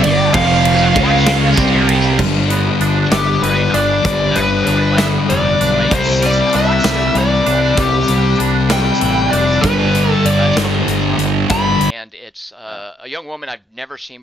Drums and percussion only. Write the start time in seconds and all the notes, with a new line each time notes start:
0.04 ride
0.34 kick, ride
0.65 ride
0.96 kick, ride
1.26 snare, ride
1.57 kick, ride
1.89 ride
2.19 kick, crash
2.50 closed hi-hat
2.80 closed hi-hat
3.12 snare, closed hi-hat
3.43 closed hi-hat
3.74 closed hi-hat
4.05 kick, closed hi-hat
4.35 closed hi-hat
4.66 closed hi-hat
4.98 snare, closed hi-hat
5.30 closed hi-hat
5.61 closed hi-hat
5.91 kick, closed hi-hat
6.22 closed hi-hat
6.53 closed hi-hat
6.84 snare, closed hi-hat
7.15 closed hi-hat
7.46 closed hi-hat
7.77 kick, closed hi-hat
8.08 closed hi-hat
8.40 closed hi-hat
8.70 snare, closed hi-hat
9.01 closed hi-hat
9.33 closed hi-hat
9.63 kick, closed hi-hat
9.95 closed hi-hat
10.25 closed hi-hat
10.57 snare, closed hi-hat
10.88 closed hi-hat
11.19 closed hi-hat
11.50 kick, closed hi-hat
11.81 closed hi-hat